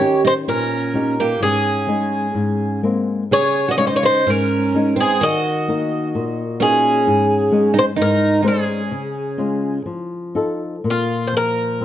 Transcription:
Already playing: nylon-string guitar D#3, twelve-string acoustic guitar G4 C#5
0.00 nylon-string guitar C#4 D#4 G4
0.25 twelve-string acoustic guitar D#4 C5
0.48 nylon-string guitar A#2, twelve-string acoustic guitar C#4 A#4
0.94 nylon-string guitar C#4 D#4 G4
1.20 twelve-string acoustic guitar A#3 G4
1.40 nylon-string guitar G#2, twelve-string acoustic guitar C#4 G#4
1.87 nylon-string guitar G#3 C#4 D#4
2.34 nylon-string guitar G#2
2.83 nylon-string guitar G#3 A#3 C4
3.31 nylon-string guitar C#3, twelve-string acoustic guitar G#4 C#5
3.68 twelve-string acoustic guitar F#4 D#5
3.77 nylon-string guitar G#3 C#4 D#4, twelve-string acoustic guitar F4 C#5
3.87 twelve-string acoustic guitar D#4 C5
3.96 twelve-string acoustic guitar F4 C#5
4.03 twelve-string acoustic guitar D#4 C5
4.26 nylon-string guitar G#2, twelve-string acoustic guitar C#4 A#4
4.74 nylon-string guitar G#3 C#4 D#4
4.96 twelve-string acoustic guitar C4
5.00 twelve-string acoustic guitar G#4
5.21 nylon-string guitar D#3, twelve-string acoustic guitar F#4 D#5
5.68 nylon-string guitar A#3 D#4 F#4
6.15 nylon-string guitar A#2
6.60 nylon-string guitar A#3 D#4 F#4, twelve-string acoustic guitar C#4 G#4
7.07 nylon-string guitar G#2
7.51 nylon-string guitar G#3 C#4 D#4
7.74 twelve-string acoustic guitar D#4
7.79 twelve-string acoustic guitar C5
7.96 nylon-string guitar G#2, twelve-string acoustic guitar D#4
8.01 twelve-string acoustic guitar A#4
8.43 nylon-string guitar G#3 D#4 C5, twelve-string acoustic guitar C#4
8.48 twelve-string acoustic guitar G#4
8.91 nylon-string guitar C#3
9.38 nylon-string guitar G#3 C#4 F4
9.86 nylon-string guitar F3
10.35 nylon-string guitar D#4 F4 A4
10.84 nylon-string guitar A#2
10.90 twelve-string acoustic guitar F4
11.27 twelve-string acoustic guitar C5
11.33 nylon-string guitar F3
11.37 twelve-string acoustic guitar A#4
11.81 nylon-string guitar C4

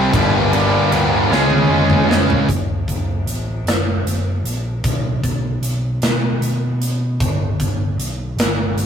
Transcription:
Already playing: distorted electric guitar C3 G3 C4 E4 G4 C5
0.13 picked electric bass G1, distorted electric guitar G2 D3 G3 A#3 D4 G4, kick, ride
0.53 distorted electric guitar G2 D3 G3, ride
0.92 picked electric bass D1, distorted electric guitar G2 D3 G3, ride
1.31 picked electric bass C#2, distorted electric guitar C#3 G#3 C#4 F4, snare
1.35 distorted electric guitar G#4
1.50 high tom
1.69 picked electric bass F1, distorted electric guitar C#3 G#3 C#4
1.90 mid tom
2.09 distorted electric guitar C#3 G#3 C#4, snare
2.30 floor tom
2.49 picked electric bass F#1, kick, closed hi-hat
2.88 picked electric bass F#1, kick, closed hi-hat
3.25 picked electric bass A1, closed hi-hat
3.65 picked electric bass F#1, snare, closed hi-hat
4.05 picked electric bass F#1, closed hi-hat
4.44 picked electric bass A#1, closed hi-hat
4.84 picked electric bass B1, kick, closed hi-hat
5.23 picked electric bass B1, kick, closed hi-hat
5.63 picked electric bass B1, closed hi-hat
6.02 picked electric bass B2, snare, closed hi-hat
6.41 picked electric bass B2, closed hi-hat
6.82 closed hi-hat
7.20 picked electric bass G1, kick, closed hi-hat
7.59 picked electric bass G1, kick, closed hi-hat
7.97 picked electric bass B1, closed hi-hat
8.37 picked electric bass G1, snare, closed hi-hat
8.76 picked electric bass G1, closed hi-hat

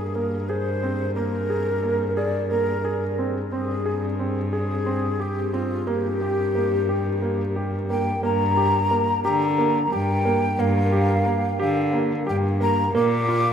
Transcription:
Already playing: cello G2, flute G#4
0.15 grand piano A#3, flute A#4
0.49 grand piano G#4, flute C5
0.83 grand piano C4
1.15 grand piano A#3, flute A#4
1.50 grand piano G#4
1.83 grand piano A#3
2.16 grand piano G#4, flute D5
2.50 grand piano A#3, flute A#4
2.85 grand piano G#4
3.18 grand piano C4
3.51 cello G2, grand piano C4, flute G#4
3.86 grand piano G#4
4.19 grand piano C4
4.53 grand piano G#4, flute G#4
4.86 grand piano C4
5.20 grand piano G4, flute G4
5.53 grand piano C4, flute F4
5.87 cello G2, grand piano A#3, flute G4
6.21 grand piano G4
6.55 grand piano A#3
6.89 grand piano G4
7.22 grand piano A#3
7.56 grand piano G4
7.90 grand piano A#3, flute G5
8.23 cello G2, grand piano A#3, flute A#5
8.57 grand piano G4
8.91 grand piano A#3
9.24 cello D3, grand piano G4, flute A#5
9.58 grand piano A#3
9.92 cello G2, grand piano G4, flute G5
10.25 grand piano A#3
10.59 cello G2, grand piano A#3, flute F5
10.92 grand piano G4
11.26 grand piano A#3
11.60 cello D3, grand piano G4, flute F5
11.93 grand piano A#3
12.27 cello G2, grand piano G4, flute G5
12.61 grand piano A#3, flute A#5
12.94 cello A#2, grand piano A#3, flute D6
13.28 grand piano F4

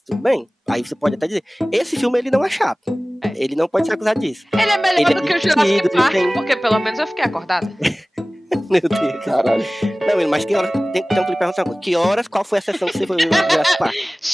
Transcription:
0.12 steel-string acoustic guitar A3
0.68 steel-string acoustic guitar C#4
1.06 steel-string acoustic guitar A3
1.61 steel-string acoustic guitar E4
1.96 steel-string acoustic guitar C#4
2.33 steel-string acoustic guitar A3
2.87 steel-string acoustic guitar B3
3.24 steel-string acoustic guitar A3
3.79 steel-string acoustic guitar E4
4.16 steel-string acoustic guitar C#4
4.53 steel-string acoustic guitar A3, clean electric guitar C#5 E5
5.06 steel-string acoustic guitar C#4, clean electric guitar A4 C#5
5.44 steel-string acoustic guitar A3
5.62 clean electric guitar A4 C#5
5.99 steel-string acoustic guitar E4
6.18 clean electric guitar G4 B4
6.35 steel-string acoustic guitar C#4
6.71 steel-string acoustic guitar A3, clean electric guitar F#4 A4
7.25 steel-string acoustic guitar D4
7.62 steel-string acoustic guitar A3
8.18 steel-string acoustic guitar E4
8.54 steel-string acoustic guitar C#4
8.91 steel-string acoustic guitar A3, clean electric guitar C#5 E5
9.46 steel-string acoustic guitar C#4, clean electric guitar A4 C#5
9.82 steel-string acoustic guitar A3
10.01 clean electric guitar A4 C#5
10.37 steel-string acoustic guitar E4
10.54 clean electric guitar C#5 E5
10.74 steel-string acoustic guitar C#4
11.10 steel-string acoustic guitar A3, clean electric guitar D5 F#5
11.66 steel-string acoustic guitar D4
12.04 steel-string acoustic guitar A3
12.95 steel-string acoustic guitar C#4
13.31 steel-string acoustic guitar A3, clean electric guitar C#5 E5

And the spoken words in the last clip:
Tudo bem? Aí você pode até dizer. Esse filme, ele não é chato. É. Ele não pode ser acusado disso. Ele é melhor Ele é do que o Jurassic Park, tem- porque pelo menos eu fiquei acordada. Meu Deus. Caralho. Não, menino, mas que horas. Tem, tem que lhe perguntar uma coisa. Que horas, qual foi a sessão que você foi ver o Jurassic Park?